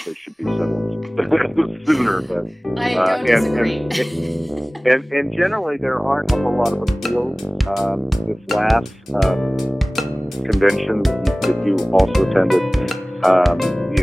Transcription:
0.42 0.96 A1 medium
0.42 3.32 A2 medium
0.42 3.33 A3 medium
0.42 3.33 C4 medium
0.46 2.61 G4 medium
0.46 2.61 B4 medium
1.19 1.51 G1 medium
1.55 1.73 A1 medium
1.92 2.24 C2 medium
2.28 2.47 A1 medium
2.65 2.97 B1 medium
2.65 2.85 D4 soft
2.65 2.84 G4 medium
2.86 3.20 E4 soft
2.86 3.20 B4 soft
3.23 3.36 D#2 medium
3.23 3.57 G4 soft
3.23 3.57 C5 soft
3.35 3.89 D2 medium
3.35 6.25 D3 medium
3.35 6.25 A3 medium
3.35 6.26 E4 medium
3.35 6.27 F4 medium
3.40 6.27 B4 medium
4.11 4.44 E2 medium
4.48 4.66 D2 medium
5.21 5.53 A1 medium
5.79 5.92 C2 medium
5.94 6.26 G#1 medium
6.28 6.81 G1 medium
6.28 9.17 G3 medium
6.28 9.18 D4 medium
6.28 9.19 F4 medium
6.28 9.19 A4 medium
6.28 kick medium
6.28 closed hi-hat medium
6.33 9.20 C5 medium
6.66 closed hi-hat medium
6.87 kick medium
6.87 closed hi-hat soft
7.03 7.36 F1 medium
7.03 cross-stick medium
7.03 closed hi-hat medium
7.39 7.59 G1 medium
7.39 closed hi-hat medium
7.61 kick medium
7.77 8.09 C2 medium
7.77 closed hi-hat medium
8.12 8.31 A1 medium
8.12 kick medium
8.12 closed hi-hat medium
8.49 8.82 B1 medium
8.49 cross-stick medium
8.49 closed hi-hat medium
8.70 kick medium
8.86 closed hi-hat medium
9.06 9.21 C#2 medium
9.06 closed hi-hat soft
9.20 9.74 C2 medium
9.20 11.37 C3 medium
9.20 11.37 C4 medium
9.20 11.38 E4 medium
9.20 10.67 A4 medium
9.20 kick medium
9.20 closed hi-hat medium
9.25 10.67 D5 medium
9.59 closed hi-hat medium
9.81 kick medium
9.95 10.29 D2 medium
9.95 cross-stick medium
9.95 closed hi-hat medium
10.32 10.51 C2 medium
10.32 closed hi-hat medium
10.52 kick medium
10.52 closed hi-hat soft
10.69 11.02 G1 medium
10.69 11.04 G4 soft
10.69 11.04 C5 medium
10.69 closed hi-hat medium
11.05 11.24 B1 medium
11.05 11.26 B4 soft
11.05 11.26 E5 medium
11.05 kick medium
11.05 closed hi-hat soft
11.25 11.62 A4 soft
11.25 11.61 D5 medium
11.25 kick medium
11.25 closed hi-hat soft
11.41 11.61 A#1 medium
11.41 12.15 A#2 medium
11.41 12.15 A#3 medium
11.41 12.15 C#4 medium
11.41 12.16 G#4 medium
11.41 12.13 C5 medium
11.41 cross-stick medium
11.41 closed hi-hat medium
11.78 12.12 A#1 medium
11.78 closed hi-hat medium
11.99 kick medium
11.99 closed hi-hat soft
12.08 12.15 B4 medium
12.15 12.48 A1 loud
12.15 14.01 B2 medium
12.15 13.60 C3 soft
12.15 13.61 G3 soft
12.15 12.50 E4 medium
12.15 12.49 C5 medium
12.15 kick medium
12.15 closed hi-hat medium
12.50 13.21 D4 medium
12.50 13.20 B4 medium
12.50 closed hi-hat medium
12.73 12.87 B1 medium
12.73 kick medium
12.73 closed hi-hat soft
12.88 cross-stick medium
12.88 closed hi-hat medium
13.23 13.34 A1 soft
13.23 13.59 F4 medium
13.23 13.61 D5 medium
13.23 closed hi-hat soft
13.46 13.93 A1 medium
13.46 kick medium
13.60 13.94 C3 soft
13.60 13.95 G3 soft
13.60 14.01 E4 medium
13.60 13.95 B4 soft
13.60 14.01 C5 medium
13.60 closed hi-hat medium
13.97 14.01 A1 medium
13.97 kick medium
13.97 closed hi-hat medium

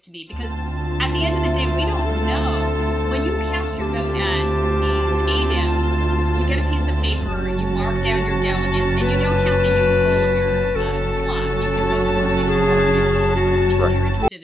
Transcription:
0.31 3.76 D2 soft
0.31 3.76 D2 medium
0.31 3.76 C4 soft
0.31 3.76 F4 soft
0.31 3.76 A5 soft
0.76 2.07 F4 soft
1.21 3.77 E5 soft
2.05 3.79 A4 medium
3.79 7.29 D2 medium
3.79 7.24 D2 soft
3.79 7.23 C4 soft
3.79 7.23 F4 soft
3.79 5.56 G4 medium
3.79 7.24 A5 soft
5.54 6.84 F4 soft
7.28 10.75 F#1 medium
7.28 10.74 F#1 soft
7.28 10.73 F#2 soft
7.28 10.72 C#4 soft
7.28 9.03 F#4 medium
7.28 10.72 F#4 soft
7.28 10.72 A5 soft
9.02 10.77 B4 medium
10.74 14.24 F#1 medium
10.74 14.19 F#1 soft
10.74 14.19 F#2 medium
10.74 14.19 C#4 soft
10.74 14.19 F#4 soft
10.74 12.48 A4 medium
10.74 14.19 A5 medium
12.48 13.34 G#4 medium
13.36 13.94 F#4 medium
14.22 14.28 A1 medium
14.22 14.28 A1 soft
14.22 14.28 A2 medium
14.22 14.28 A3 medium
14.22 14.28 E4 medium
14.22 14.28 G4 soft
14.22 14.28 A4 medium
14.22 14.28 G5 soft
14.22 14.28 A5 medium

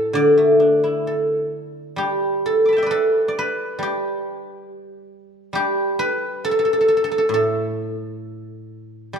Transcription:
0.00 0.15 A2 medium
0.00 0.84 E4 medium
0.00 1.07 A4 medium
0.13 2.90 D3 medium
0.13 2.00 D5 medium
0.38 2.21 A3 soft
0.60 2.44 D4 soft
0.84 2.68 E4 soft
1.07 2.45 A4 soft
1.96 3.77 G3 soft
1.96 3.82 G4 medium
2.46 2.90 A4 medium
2.65 4.04 B5 soft
2.65 3.87 D6 soft
2.73 4.32 G5 soft
2.73 4.17 A5 soft
2.78 4.50 E5 soft
2.83 3.38 B4 soft
2.83 3.28 D5 soft
2.91 5.10 A4 medium
3.28 5.13 D5 medium
3.39 5.43 B4 medium
3.79 5.52 G3 medium
3.83 5.55 G4 medium
5.53 8.21 G3 soft
5.53 7.91 G4 medium
5.99 8.04 B4 medium
6.45 6.51 A4 medium
6.51 6.59 A4 medium
6.59 6.65 A4 medium
6.65 6.73 A4 medium
6.73 6.80 A4 medium
6.81 6.88 A4 soft
6.88 6.96 A4 medium
6.97 7.04 A4 soft
7.04 7.11 A4 medium
7.12 7.18 A4 soft
7.18 7.33 A4 medium
7.29 9.19 A2 medium
7.34 9.19 A4 medium
9.13 9.19 G3 soft
9.13 9.19 G4 medium

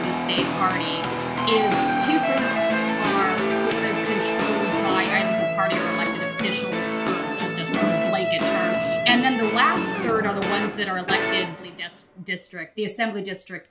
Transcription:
0.03 0.35 E2 medium
0.03 0.25 E2 medium
0.03 0.36 B2 medium
0.03 0.37 E3 loud
0.03 crash medium
0.37 0.80 E1 loud
0.37 0.70 E2 loud
0.37 0.70 B2 loud
0.37 0.71 E3 loud
0.37 snare loud
0.37 crash medium
0.70 1.02 E2 medium
0.70 1.03 B2 loud
0.70 1.04 E3 loud
0.70 kick medium
0.70 snare soft
0.70 crash medium
1.03 1.47 E1 loud
1.03 1.36 E2 medium
1.03 1.36 B2 loud
1.03 1.37 E3 loud
1.03 kick loud
1.03 crash medium
1.37 1.69 E2 loud
1.37 1.70 B2 loud
1.37 1.71 E3 loud
1.37 1.54 C6 loud
1.37 crash medium
1.56 1.71 G5 loud
1.70 1.92 E1 medium
1.70 2.02 E2 medium
1.70 2.03 B2 medium
1.70 2.03 E3 medium
1.70 1.88 G5 loud
1.70 snare loud
1.70 crash medium
1.89 2.03 G5 medium
2.03 2.25 G#1 medium
2.03 2.35 E2 medium
2.03 2.36 B2 medium
2.03 2.37 E3 loud
2.03 2.23 G5 medium
2.03 snare soft
2.03 crash medium
2.23 2.38 E5 loud
2.37 2.59 A1 loud
2.37 2.69 A2 loud
2.37 2.70 E3 loud
2.37 2.70 A3 loud
2.37 2.54 C5 loud
2.37 kick loud
2.37 crash medium
2.56 2.72 E5 loud
2.70 2.92 A2 medium
2.70 3.03 A2 medium
2.70 3.03 E3 medium
2.70 3.03 A3 medium
2.70 2.87 C5 medium
2.70 crash medium
2.88 3.04 A4 medium
3.03 3.47 A1 loud
3.03 3.36 A2 loud
3.03 3.37 E3 loud
3.03 3.37 A3 loud
3.03 3.22 G4 medium
3.03 snare loud
3.03 crash medium
3.22 3.38 A4 medium
3.38 3.70 A2 medium
3.38 3.71 E3 medium
3.38 3.71 A3 medium
3.38 3.70 G4 loud
3.38 kick medium
3.38 crash medium
3.70 4.14 A1 medium
3.70 4.04 A2 medium
3.70 4.05 E3 loud
3.70 4.05 A3 loud
3.70 4.76 A4 loud
3.70 kick loud
3.70 crash medium
4.05 4.38 A2 medium
4.05 4.38 E3 medium
4.05 4.38 A3 loud
4.05 crash medium
4.38 4.60 A1 medium
4.38 4.71 A2 medium
4.38 4.71 E3 medium
4.38 4.72 A3 medium
4.38 snare loud
4.38 crash medium
4.72 4.94 F#1 medium
4.72 5.04 A2 medium
4.72 5.04 E3 medium
4.72 5.05 A3 medium
4.72 high tom medium
4.77 5.06 A4 medium
4.89 snare loud
5.05 5.30 A1 medium
5.05 5.37 A2 medium
5.05 5.38 E3 medium
5.05 5.38 A3 loud
5.05 5.75 E5 loud
5.05 kick medium
5.05 open hi-hat medium
5.38 5.63 A1 medium
5.38 5.69 A2 medium
5.38 5.70 E3 medium
5.72 5.97 A1 medium
5.72 6.04 A2 medium
5.72 6.05 E3 medium
5.72 6.05 A3 loud
5.72 6.43 C#5 medium
5.72 snare loud
5.72 open hi-hat medium
6.06 6.31 A1 medium
6.06 6.37 A2 medium
6.06 6.37 E3 medium
6.06 kick medium
6.38 6.89 A1 medium
6.38 6.71 A2 medium
6.38 6.71 E3 medium
6.38 6.73 B4 medium
6.38 kick loud
6.38 open hi-hat medium
6.73 7.05 A2 medium
6.73 7.05 E3 medium
6.73 7.05 A3 loud
6.73 7.40 A4 medium
7.06 7.32 A1 medium
7.06 7.37 A2 medium
7.06 7.37 E3 medium
7.06 snare loud
7.06 open hi-hat medium
7.40 7.65 A1 medium
7.40 7.71 A2 medium
7.40 7.71 E3 medium
7.40 7.72 A4 medium
7.73 7.99 A1 medium
7.73 8.05 A2 medium
7.73 8.05 E3 loud
7.73 8.06 A3 medium
7.73 8.38 E5 loud
7.73 kick loud
7.73 open hi-hat soft
8.06 8.32 A1 medium
8.06 8.37 A2 medium
8.06 8.37 E3 medium
8.40 8.66 A1 medium
8.40 8.72 A2 medium
8.40 8.73 E3 loud
8.40 8.73 A3 loud
8.40 9.04 E5 medium
8.40 snare loud
8.40 open hi-hat medium
8.73 8.99 E1 medium
8.73 9.05 A2 medium
8.73 9.05 E3 medium
8.73 kick medium
8.73 snare soft
9.07 9.58 A1 loud
9.07 9.39 A2 medium
9.07 9.39 E3 medium
9.07 10.05 A4 medium
9.07 kick loud
9.07 open hi-hat medium
9.42 9.74 A2 loud
9.42 9.74 E3 medium
9.42 9.74 A3 medium
9.75 10.25 F#2 medium
9.75 10.06 A2 medium
9.75 10.06 E3 loud
9.75 snare medium
9.91 high tom medium
10.08 10.39 A2 medium
10.08 10.39 E3 medium
10.08 mid tom loud
10.25 floor tom loud
10.42 10.61 A1 loud
10.42 10.63 A2 medium
10.42 10.63 E3 medium
10.42 10.64 A3 loud
10.42 10.62 A4 medium
10.42 kick loud
10.42 snare medium
11.08 11.41 A1 medium
11.08 11.36 A2 medium
11.08 11.36 E3 medium
11.08 11.37 A3 loud
11.08 11.40 A4 medium
11.08 kick loud
11.08 crash medium

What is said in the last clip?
in the state party is two thirds are sort of controlled by either the party or elected officials for just a sort Mm-hmm. of blanket term. And then the last third are the ones that are elected by dis- district, the assembly district